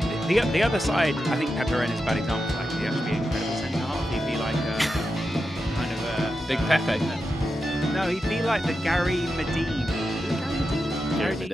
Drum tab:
CC |----------------|----------------|x---------------|----------------|
RD |x-x-x-x-x-x-x-x-|x-x-x-x-x-x-----|----------------|----------------|
HH |----------------|----------------|--o-o-o-o-o-o-o-|o-o-o-o-o-o-o-o-|
SD |---oo-------o---|----o-------oooo|----o-------o---|---oo--o----o---|
T1 |----------------|----------------|----------------|----------------|
T2 |----------------|----------------|----------------|----------------|
FT |----------------|----------------|----------------|----------------|
BD |o-----o-o-------|o-----o-o-------|o------oo-------|o------oo-------|

CC |----------------|----------------|x---------------|
RD |----------------|----------------|----------------|
HH |o-o-o-o-o-o-o-o-|o-o-o-o-o-o-----|--o-o-o-o-o-o-o-|
SD |---oo-------o---|----o--o----o---|---oo-------o---|
T1 |----------------|-------------o--|----------------|
T2 |----------------|--------------o-|----------------|
FT |----------------|---------------o|----------------|
BD |o------oo-------|o------oo-------|o------oo-------|